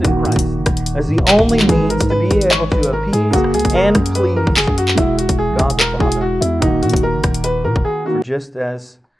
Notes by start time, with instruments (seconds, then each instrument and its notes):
0.02 808-style bass D#1, grand piano D#3 A#3, kick, closed hi-hat
0.07 grand piano F#4
0.25 808-style bass A#2, closed hi-hat
0.32 closed hi-hat
0.36 808-style bass D#1, kick, closed hi-hat
0.57 808-style bass F#1
0.66 808-style bass D#1, kick, cross-stick, closed hi-hat
0.77 closed hi-hat
0.86 closed hi-hat
1.07 808-style bass A#2
1.18 808-style bass D#1, kick
1.28 808-style bass D#1, clap
1.39 808-style bass D#1, kick
1.47 grand piano D#3 A#3 F#4, closed hi-hat
1.59 808-style bass A#1, clap
1.67 808-style bass G#1, grand piano G#3 D#4, upright piano G#4, kick, closed hi-hat
1.71 grand piano B4
1.90 upright piano A#4, closed hi-hat
2.00 808-style bass G#2, kick, closed hi-hat
2.10 upright piano B4
2.31 808-style bass G#1, kick, closed hi-hat
2.41 closed hi-hat
2.51 upright piano C#5, clap
2.72 808-style bass G#1, upright piano B4, kick
2.83 closed hi-hat
2.93 upright piano A#4
3.13 808-style bass G#2, upright piano G#4, closed hi-hat
3.31 808-style bass F#1, grand piano A#3 F#4, upright piano F#4, kick, closed hi-hat
3.35 grand piano G#4
3.44 cross-stick
3.54 808-style bass C#2, upright piano G#4, closed hi-hat
3.59 closed hi-hat
3.65 808-style bass F#1, kick, closed hi-hat
3.70 closed hi-hat
3.75 upright piano A#4
3.95 808-style bass F#2, kick, cross-stick, closed hi-hat
4.06 closed hi-hat
4.15 upright piano B4, closed hi-hat
4.36 upright piano A#4
4.47 808-style bass F#1, kick
4.57 808-style bass F#1, upright piano G#4, clap
4.67 808-style bass F#2, kick
4.78 upright piano F#4, closed hi-hat
4.88 clap
4.95 808-style bass E1, grand piano G#3 E4, upright piano E4, kick, closed hi-hat
5.00 grand piano F#4
5.18 upright piano F#4, closed hi-hat
5.29 808-style bass E1, kick, closed hi-hat
5.39 upright piano G#4
5.50 808-style bass B1
5.59 808-style bass E1, kick, closed hi-hat
5.70 closed hi-hat
5.79 upright piano A#4, clap
5.99 808-style bass E1, grand piano G#3 E4 F#4, upright piano G#4, kick
6.12 closed hi-hat
6.21 upright piano F#4
6.41 808-style bass E2, upright piano E4, closed hi-hat
6.60 808-style bass D#1, grand piano D#3 A#3, upright piano D#4, kick, closed hi-hat
6.64 grand piano F#4
6.82 808-style bass A#2, upright piano F#4, closed hi-hat
6.89 808-style bass D#1, closed hi-hat
6.93 kick, closed hi-hat
7.03 upright piano A#4
7.14 808-style bass F#1
7.24 808-style bass D#1, kick, cross-stick, closed hi-hat
7.34 closed hi-hat
7.44 upright piano B4, closed hi-hat
7.64 808-style bass A#2, upright piano A#4
7.76 808-style bass D#1, kick
7.85 upright piano G#4
8.05 grand piano D#3 A#3 F#4, upright piano F#4